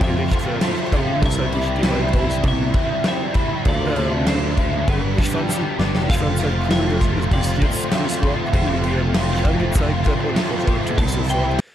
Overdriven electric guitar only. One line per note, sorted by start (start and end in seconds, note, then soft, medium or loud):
0.01 0.62 F2 loud
0.01 0.62 C3 medium
0.01 0.32 F3 loud
0.01 0.31 A3 medium
0.01 0.31 C4 loud
0.01 0.30 F4 loud
0.31 0.60 F3 medium
0.31 0.61 A3 medium
0.31 0.62 C4 medium
0.31 0.62 F4 medium
0.61 0.93 F3 medium
0.61 0.92 A3 medium
0.61 0.92 C4 medium
0.61 0.91 F4 medium
0.92 1.22 F3 medium
0.92 1.21 A3 medium
0.92 1.23 C4 medium
0.92 1.21 F4 medium
1.22 1.83 C3 loud
1.22 1.82 E3 medium
1.22 1.54 G3 loud
1.22 1.54 C4 loud
1.22 1.52 E4 loud
1.53 1.83 G3 medium
1.53 1.83 C4 medium
1.53 1.84 E4 medium
1.83 2.44 E3 medium
1.83 2.15 G3 loud
1.83 2.14 C4 medium
1.83 2.13 E4 medium
2.14 2.44 G3 medium
2.14 2.45 C4 medium
2.14 2.46 E4 medium
2.44 3.05 C3 loud
2.44 3.04 E3 loud
2.44 2.76 G3 loud
2.44 2.75 C4 loud
2.44 2.73 E4 loud
2.74 3.05 G3 medium
2.74 3.06 C4 medium
2.74 3.07 E4 medium
3.06 3.64 E3 medium
3.06 3.36 G3 medium
3.06 3.35 C4 medium
3.06 3.34 E4 medium
3.35 3.65 G3 medium
3.35 3.65 C4 medium
3.35 3.64 E4 medium
3.65 4.25 D3 medium
3.65 3.97 A3 loud
3.65 3.95 D4 loud
3.65 3.94 F4 loud
3.95 4.26 A3 medium
3.95 4.26 D4 medium
3.95 4.27 F4 medium
4.26 4.85 D3 medium
4.26 4.58 A3 medium
4.26 4.57 D4 medium
4.26 4.55 F4 medium
4.57 4.87 A3 medium
4.57 4.86 D4 medium
4.57 4.86 F4 medium
4.87 5.49 G2 medium
4.87 5.49 D3 loud
4.87 5.18 G3 loud
4.87 5.18 B3 medium
4.87 5.17 D4 loud
4.87 5.16 G4 loud
5.17 5.46 G3 medium
5.17 5.47 B3 medium
5.17 5.48 D4 medium
5.17 5.49 G4 medium
5.47 5.80 G3 medium
5.47 5.79 B3 medium
5.47 5.78 D4 medium
5.47 5.77 G4 medium
5.79 6.09 G3 soft
5.79 6.08 B3 medium
5.79 6.08 D4 medium
5.79 6.08 G4 medium
6.09 6.70 F3 loud
6.09 6.41 A3 loud
6.09 6.40 C4 loud
6.09 6.38 F4 loud
6.39 6.70 A3 medium
6.39 6.71 C4 medium
6.39 6.72 F4 medium
6.70 7.30 F3 medium
6.70 7.02 A3 medium
6.70 7.01 C4 medium
6.70 6.99 F4 medium
7.00 7.30 A3 medium
7.00 7.32 C4 medium
7.00 7.32 F4 medium
7.31 7.91 F3 medium
7.31 7.63 A3 medium
7.31 7.62 C4 loud
7.31 7.60 F4 loud
7.62 7.92 A3 medium
7.62 7.93 C4 medium
7.62 7.93 F4 medium
7.92 8.51 F3 medium
7.92 8.23 A3 medium
7.92 8.23 C4 medium
7.92 8.20 F4 medium
8.22 8.53 A3 medium
8.22 8.54 C4 medium
8.22 8.54 F4 medium
8.53 9.12 F3 loud
8.53 8.84 A3 loud
8.53 8.84 C4 loud
8.53 8.82 F4 loud
8.83 9.13 A3 medium
8.83 9.14 C4 medium
8.83 9.14 F4 medium
9.13 9.73 F3 medium
9.13 9.45 A3 medium
9.13 9.45 C4 medium
9.13 9.42 F4 medium
9.43 9.74 A3 medium
9.43 9.75 C4 medium
9.43 9.75 F4 medium
9.74 10.35 F3 loud
9.74 10.06 A3 loud
9.74 10.06 C4 loud
9.74 10.04 F4 loud
10.05 10.36 A3 medium
10.05 10.37 C4 medium
10.05 10.37 F4 medium
10.36 10.96 F3 loud
10.36 10.68 A3 medium
10.36 10.68 C4 medium
10.36 10.66 F4 loud
10.67 10.97 A3 medium
10.67 10.99 C4 medium
10.67 10.96 F4 medium
10.97 11.59 C3 loud
10.97 11.57 E3 loud
10.97 11.29 G3 loud
10.97 11.29 C4 loud
10.97 11.26 E4 loud
11.28 11.58 G3 medium
11.28 11.59 C4 medium
11.28 11.59 E4 medium